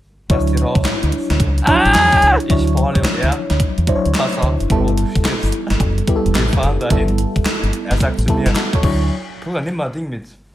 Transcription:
0.30 0.63 D2 loud
0.30 1.15 F#3 medium
0.30 1.16 D4 medium
0.30 1.16 E4 medium
0.30 1.16 C#5 medium
0.30 kick loud
0.30 closed hi-hat medium
0.47 closed hi-hat soft
0.57 closed hi-hat medium
0.75 0.82 C#2 medium
0.75 kick medium
0.75 closed hi-hat medium
0.85 muted fingered electric bass stroke soft
0.85 snare loud
0.85 clap medium
0.85 closed hi-hat medium
1.03 1.10 D2 medium
1.03 closed hi-hat soft
1.12 closed hi-hat medium
1.30 1.37 D2 medium
1.30 snare medium
1.30 closed hi-hat medium
1.40 1.60 C#2 loud
1.40 kick medium
1.40 closed hi-hat medium
1.58 closed hi-hat medium
1.67 1.76 F3 medium
1.67 2.34 D4 medium
1.67 2.34 E4 medium
1.67 2.34 C#5 medium
1.67 kick medium
1.67 closed hi-hat medium
1.74 2.37 F#3 medium
1.85 1.92 A1 medium
1.85 closed hi-hat medium
1.95 2.08 E2 medium
1.95 snare loud
1.95 clap medium
1.95 closed hi-hat medium
2.13 kick medium
2.13 closed hi-hat soft
2.22 2.36 C#2 medium
2.22 closed hi-hat medium
2.40 closed hi-hat soft
2.50 2.83 D2 loud
2.50 3.36 F#3 medium
2.50 3.36 D4 medium
2.50 3.36 E4 medium
2.50 3.36 C#5 medium
2.50 kick loud
2.50 closed hi-hat medium
2.67 closed hi-hat soft
2.77 closed hi-hat medium
2.95 3.02 C#2 medium
2.95 kick medium
2.95 closed hi-hat medium
3.04 muted fingered electric bass stroke soft
3.04 snare loud
3.04 clap medium
3.04 closed hi-hat medium
3.23 3.30 D2 medium
3.23 closed hi-hat soft
3.32 closed hi-hat medium
3.50 3.57 D2 medium
3.50 snare medium
3.50 closed hi-hat medium
3.60 kick medium
3.60 closed hi-hat medium
3.78 3.85 E2 medium
3.78 closed hi-hat medium
3.87 4.54 F#3 medium
3.87 4.54 D4 medium
3.87 4.54 E4 medium
3.87 3.97 C5 medium
3.87 kick medium
3.87 closed hi-hat medium
3.95 4.58 C#5 medium
4.05 4.13 D2 medium
4.05 closed hi-hat soft
4.15 snare loud
4.15 clap medium
4.15 closed hi-hat medium
4.33 closed hi-hat soft
4.42 4.56 D2 medium
4.42 closed hi-hat medium
4.60 4.67 F#1 medium
4.60 closed hi-hat medium
4.70 5.03 G1 medium
4.70 5.56 G3 medium
4.70 5.56 B3 medium
4.70 5.56 E4 medium
4.70 5.57 A4 medium
4.70 kick loud
4.70 closed hi-hat medium
4.88 closed hi-hat soft
4.97 closed hi-hat medium
5.15 5.23 F#1 medium
5.15 kick medium
5.15 closed hi-hat soft
5.25 snare loud
5.25 clap medium
5.25 closed hi-hat medium
5.43 5.50 G1 medium
5.43 closed hi-hat soft
5.52 closed hi-hat medium
5.70 5.77 G1 medium
5.70 snare medium
5.70 closed hi-hat medium
5.80 6.00 F#1 loud
5.80 kick medium
5.80 closed hi-hat medium
5.98 closed hi-hat medium
6.08 6.74 G3 medium
6.08 6.74 B3 medium
6.08 6.75 E4 medium
6.08 6.17 G4 medium
6.08 kick medium
6.08 closed hi-hat medium
6.16 6.78 A4 medium
6.25 6.33 E1 medium
6.25 closed hi-hat medium
6.35 6.48 A1 medium
6.35 snare loud
6.35 clap medium
6.35 closed hi-hat medium
6.53 kick loud
6.53 closed hi-hat soft
6.63 6.76 F#1 medium
6.63 closed hi-hat medium
6.81 closed hi-hat soft
6.90 7.24 G1 loud
6.90 7.76 G3 medium
6.90 7.76 B3 medium
6.90 7.77 E4 medium
6.90 7.77 A4 medium
6.90 kick loud
6.90 closed hi-hat medium
7.08 closed hi-hat soft
7.18 closed hi-hat medium
7.36 7.43 F#1 medium
7.36 kick medium
7.36 closed hi-hat medium
7.45 muted fingered electric bass stroke soft
7.45 snare loud
7.45 clap medium
7.45 closed hi-hat medium
7.63 7.70 G1 medium
7.63 closed hi-hat soft
7.73 closed hi-hat medium
7.91 7.98 G1 medium
7.91 snare medium
7.91 closed hi-hat soft
8.00 kick medium
8.00 closed hi-hat medium
8.18 8.25 A1 medium
8.18 closed hi-hat medium
8.28 8.83 G3 medium
8.28 8.83 B3 medium
8.28 8.83 E4 medium
8.28 8.56 A4 medium
8.28 kick medium
8.28 closed hi-hat medium
8.46 8.53 G1 medium
8.46 snare medium
8.46 closed hi-hat medium
8.56 8.73 F#4 medium
8.56 8.73 A4 medium
8.56 snare loud
8.56 clap medium
8.56 closed hi-hat medium
8.73 8.84 A4 medium
8.73 8.83 C#5 medium
8.73 kick medium
8.73 closed hi-hat soft
8.83 9.09 D2 loud
8.83 9.09 F#3 medium
8.83 9.09 D4 medium
8.83 9.09 E4 medium
8.83 9.09 C#5 medium
8.83 kick loud
8.83 crash medium

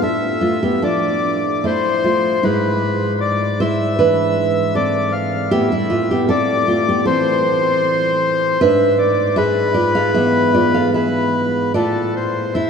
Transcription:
0.00 2.40 A2 medium
0.00 0.40 D4 medium
0.00 0.40 A4 medium
0.00 0.83 E5 medium
0.41 0.61 A3 medium
0.41 0.62 F4 medium
0.63 0.82 B3 medium
0.63 0.82 G4 medium
0.82 2.39 F3 medium
0.82 1.61 D4 medium
0.82 1.61 A4 medium
0.82 1.65 D5 medium
1.64 2.02 A3 medium
1.64 2.02 E4 medium
1.64 2.44 C5 medium
2.04 2.41 A3 medium
2.04 2.41 F4 medium
2.43 5.47 G#2 medium
2.43 3.56 G#3 medium
2.43 3.56 E4 medium
2.43 3.19 B4 medium
3.20 3.60 D5 medium
3.60 3.97 E4 medium
3.60 3.97 C5 loud
3.60 4.75 E5 medium
3.99 5.47 E3 medium
3.99 4.71 D4 medium
3.99 4.72 B4 medium
4.75 5.47 C4 medium
4.75 5.48 A4 medium
4.75 5.13 D5 medium
5.12 5.51 F5 medium
5.51 8.57 A2 medium
5.51 5.70 B3 medium
5.51 5.70 G4 loud
5.51 6.29 E5 medium
5.72 5.90 G3 medium
5.72 5.91 E4 medium
5.90 6.09 A3 medium
5.90 6.09 F4 loud
6.11 6.29 B3 medium
6.11 6.28 G4 medium
6.29 6.65 C4 medium
6.29 6.66 A4 loud
6.29 7.05 D5 medium
6.68 6.86 A3 medium
6.68 6.87 F4 medium
6.89 7.06 B3 medium
6.89 7.05 G4 medium
7.05 8.57 E3 medium
7.05 7.79 C4 medium
7.05 7.79 A4 medium
7.05 8.60 C5 medium
8.61 11.70 G#2 medium
8.61 9.33 D4 medium
8.61 9.34 B4 loud
8.61 8.98 E5 medium
8.98 9.36 D5 medium
9.36 9.73 G#4 medium
9.36 10.93 B4 medium
9.36 9.73 E5 loud
9.74 9.94 F4 medium
9.74 9.95 D5 loud
9.95 10.14 A4 medium
9.95 10.14 F5 medium
10.14 11.70 E3 medium
10.14 11.70 B3 medium
10.14 10.52 G#4 medium
10.14 10.53 E5 medium
10.55 10.73 F4 medium
10.55 10.74 D5 loud
10.74 10.94 A4 medium
10.74 10.94 F5 medium
10.94 11.71 G#4 medium
10.94 11.73 B4 medium
10.94 11.71 E5 medium
11.74 12.70 A2 medium
11.74 12.51 F4 medium
11.74 12.15 A4 medium
11.74 12.51 D5 loud
12.16 12.54 C5 medium
12.54 12.70 E4 medium
12.54 12.70 C5 loud
12.54 12.70 E5 medium

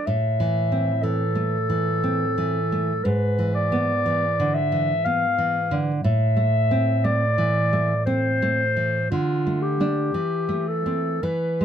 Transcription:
0.06 3.01 A2 soft
0.06 1.04 E5 medium
0.40 0.91 E3 soft
0.72 1.23 C4 soft
1.03 1.57 E3 soft
1.03 3.05 A4 medium
1.35 1.90 A3 soft
1.70 2.25 E3 soft
2.04 2.58 C4 soft
2.38 2.92 E3 soft
2.72 3.05 A3 soft
3.04 5.99 G#2 soft
3.04 3.54 B4 medium
3.39 3.91 E3 soft
3.54 4.56 D5 medium
3.72 4.25 B3 soft
4.06 4.58 E3 soft
4.40 4.92 D3 soft
4.54 5.06 E5 medium
4.72 5.24 E3 soft
5.05 5.58 B3 soft
5.05 5.77 F5 medium
5.38 5.91 E3 soft
5.71 6.04 D3 soft
6.04 9.07 A2 soft
6.04 7.06 E5 medium
6.37 6.90 A3 soft
6.71 7.24 C4 soft
7.04 7.58 A3 soft
7.04 8.05 D5 medium
7.38 7.92 E3 soft
7.73 8.28 A3 soft
8.06 8.62 C4 soft
8.06 9.09 C5 medium
8.42 8.98 A3 soft
8.77 9.11 E3 soft
9.10 10.11 D3 soft
9.10 9.64 F4 medium
9.47 9.79 A3 soft
9.62 10.69 G4 medium
9.80 10.11 A3 soft
9.80 10.11 D4 soft
10.14 11.19 E3 soft
10.49 10.85 A3 soft
10.68 11.24 A4 medium
10.86 11.19 A3 soft
10.86 11.19 C4 soft
11.23 11.65 E3 soft
11.23 11.65 B4 medium
11.61 11.65 G#3 soft

